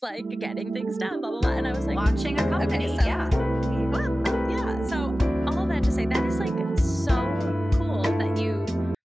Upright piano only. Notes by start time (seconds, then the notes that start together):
1.43 C3 A3 D4 E4 C5
2.37 E3 G#3 D4 E4 C5
3.32 C3 A3 C4 G4 A#4
3.40 B4
4.26 A3 C4 G4 A#4
4.34 B4
5.20 D3 C4 E4 F#4 D5
6.14 C4 E4 F#4 B4
7.09 G2 A3 E4 F4 A4
7.17 B4
8.03 A3 E4 F4 A4